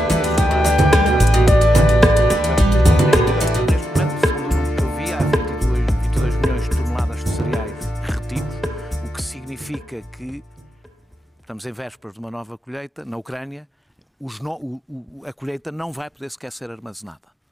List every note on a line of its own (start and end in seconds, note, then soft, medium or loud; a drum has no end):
0.00 3.64 D3 medium
0.00 3.65 D4 medium
0.00 3.64 G4 medium
0.00 3.65 B4 medium
0.10 1.15 D2 loud
0.10 0.22 E3 loud
0.10 closed hi-hat soft
0.10 shaker medium
0.24 0.32 B2 medium
0.24 closed hi-hat soft
0.24 shaker soft
0.37 0.46 B3 medium
0.37 1.49 G5 loud
0.37 kick medium
0.37 closed hi-hat medium
0.37 shaker soft
0.51 0.64 B2 medium
0.64 0.78 D3 medium
0.64 closed hi-hat soft
0.64 shaker medium
0.78 0.91 E3 medium
0.78 closed hi-hat soft
0.78 low conga medium
0.78 shaker soft
0.93 1.05 G3 loud
0.93 kick loud
0.93 cross-stick loud
0.93 closed hi-hat medium
0.93 shaker soft
1.06 1.19 B2 medium
1.06 shaker soft
1.20 2.25 A1 medium
1.20 1.33 B3 loud
1.20 closed hi-hat soft
1.20 shaker medium
1.27 closed hi-hat medium
1.34 1.46 B2 loud
1.34 closed hi-hat soft
1.34 shaker soft
1.47 1.60 B2 medium
1.47 3.13 D5 loud
1.47 kick loud
1.47 closed hi-hat medium
1.47 shaker soft
1.61 1.74 D3 medium
1.61 closed hi-hat soft
1.61 shaker soft
1.75 1.87 E3 loud
1.75 low conga medium
1.75 shaker medium
1.89 1.97 B2 medium
1.89 closed hi-hat soft
1.89 shaker soft
2.02 2.11 B3 medium
2.02 kick loud
2.02 cross-stick loud
2.02 shaker soft
2.16 2.29 B2 medium
2.16 closed hi-hat medium
2.16 shaker soft
2.30 2.57 D2 loud
2.30 2.43 D3 medium
2.30 cross-stick soft
2.30 closed hi-hat soft
2.30 shaker medium
2.44 2.57 E3 medium
2.44 closed hi-hat soft
2.44 shaker soft
2.58 2.86 A1 medium
2.58 2.70 G3 loud
2.58 kick medium
2.58 closed hi-hat medium
2.58 shaker soft
2.72 2.84 B2 medium
2.72 shaker soft
2.85 2.96 D2 loud
2.85 2.98 B3 loud
2.85 closed hi-hat soft
2.85 low conga medium
2.85 shaker medium
2.99 3.12 B2 loud
2.99 closed hi-hat soft
2.99 low conga medium
2.99 shaker soft
3.13 3.63 A1 medium
3.13 3.25 B2 medium
3.13 kick loud
3.13 cross-stick loud
3.13 closed hi-hat medium
3.13 shaker soft
3.27 3.39 D3 medium
3.27 shaker soft
3.41 3.53 E3 loud
3.41 closed hi-hat soft
3.41 shaker medium
3.47 closed hi-hat medium
3.54 3.62 B2 medium
3.54 closed hi-hat soft
3.54 shaker soft
3.68 12.45 D3 medium
3.68 12.45 D4 medium
3.68 12.45 F4 medium
3.68 12.45 A4 medium
3.68 kick loud
3.68 shaker soft
3.82 shaker soft
3.95 low conga medium
3.95 shaker medium
4.10 shaker soft
4.23 kick medium
4.23 cross-stick loud
4.23 shaker soft
4.38 shaker soft
4.51 5.55 D2 loud
4.51 shaker medium
4.65 shaker soft
4.78 kick medium
4.78 shaker soft
5.06 shaker medium
5.20 low conga medium
5.20 shaker soft
5.33 kick loud
5.33 cross-stick loud
5.33 shaker soft
5.61 6.66 A1 medium
5.61 shaker medium
5.75 shaker soft
5.88 kick medium
5.88 shaker soft
6.03 shaker soft
6.16 low conga medium
6.16 shaker medium
6.31 shaker soft
6.44 kick loud
6.44 cross-stick medium
6.44 shaker soft
6.58 shaker soft
6.71 7.76 D2 medium
6.71 cross-stick soft
6.71 shaker medium
6.86 shaker soft
6.99 kick medium
6.99 shaker soft
7.13 shaker soft
7.26 low conga medium
7.26 shaker medium
7.40 low conga medium
7.53 kick loud
7.53 cross-stick medium
7.53 shaker soft
7.68 shaker soft
7.81 8.86 A1 medium
7.81 shaker medium
7.95 shaker soft
8.09 kick loud
8.09 shaker soft
8.23 shaker soft
8.36 low conga medium
8.36 shaker medium
8.51 shaker soft
8.64 kick loud
8.64 cross-stick medium
8.64 shaker soft
8.78 shaker soft
8.91 9.96 D2 medium
8.91 shaker medium
9.06 shaker soft
9.19 kick medium
9.19 shaker soft
9.47 shaker medium
9.60 low conga medium
9.74 kick loud
9.74 cross-stick medium
9.74 shaker soft
10.01 11.06 A1 medium
10.01 shaker medium
10.16 shaker soft
10.29 kick loud
10.29 shaker soft
10.37 shaker soft
10.44 shaker soft
10.51 shaker soft
10.57 low conga medium
10.57 shaker medium
10.71 shaker soft
10.84 kick medium
10.84 cross-stick medium
10.84 shaker soft
10.99 shaker soft
11.12 12.16 D2 medium
11.12 cross-stick soft
11.12 shaker medium
11.26 shaker soft
11.39 kick medium
11.39 shaker soft
11.53 shaker soft
11.67 low conga medium
11.67 shaker medium
11.81 low conga medium
11.81 shaker soft
11.94 kick medium
11.94 cross-stick medium
11.94 shaker soft
12.09 shaker soft
12.22 12.42 D2 medium
12.22 shaker medium
12.36 shaker soft